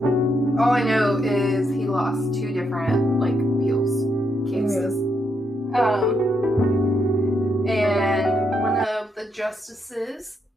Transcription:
0.00 B2 A3 C#4
0.04 D4 F#4
2.88 A2 B3 C#4
2.92 E4 G4
5.78 G4 B4
6.02 F#4 A4
6.19 F#4
6.43 E4 G4
6.57 G2 A3 B3
6.62 D4 F#4
7.84 D5
7.98 E5
8.25 F#5
8.52 G5
8.80 A5

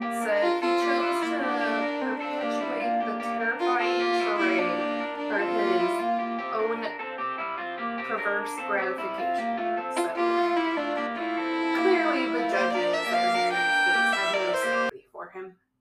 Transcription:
0.02 A#3 G4
0.21 D4 A#4
0.43 F4
0.62 C4 F4 A4
0.82 A#3 G4
1.01 G3 E4
1.21 A#3 E4 F4
1.41 A#3 D4 G4
1.61 A#3 G4
1.81 D4 A#4
2.02 C4
2.20 C4 D4 A4
2.41 A#3 G4
2.61 G3 E4
2.80 A#3 F4
3.00 A#3 G4
3.20 A#3 G4
3.40 D4 A#4
3.60 F4
3.79 C4 F4 A4
4.00 A#3 G4
4.19 G3 E4
4.39 A#3 E4 F4
4.59 A#3 D4 G4
4.80 A#3 G4
5.00 D4 A#4
5.18 D4
5.37 C4 F4 A4
5.59 A#3 G4
5.79 G3 E4
5.99 A#3 F4
6.19 A#3 G4
6.39 C4 G4
6.59 D4 A#4
6.99 C4 A4
7.18 C4 G4
7.38 G3 E4
7.58 C4 F4
7.78 A#3 G4
7.98 C4 G4
8.18 D4 A#4
8.58 C4 A4
8.78 C4 G4
8.98 G3 E4
9.18 C4 F4
9.38 A#3 G4
9.57 A3 F4
9.77 C4 A4
9.97 F4
10.16 A#3 F4 G4
10.37 A3 F4
10.57 G3 E4
10.76 A3 D4 F4
10.97 A#3 D4 G4
11.17 A3 E4 F4
11.37 C4 A4
11.76 A#3 G4
11.96 A3 F4
12.15 G3 E4
12.36 A3 F4
12.54 A#3 G4 C5
12.73 D4 A#4 D5
12.93 E5
13.05 A#3 G4
13.14 A#3 G4 F5
13.34 D4 A#4
13.53 D4 A#4 G5
13.94 A#3 G4
14.13 G3 E4 E5
14.33 E4 A#4 D5
14.53 C5
14.63 A#3 G4
14.72 A#3 G4

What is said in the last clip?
said he chose to perpetuate the terrifying charade for his own perverse gratification. So clearly, the judges that are hearing this case have no sympathy for him,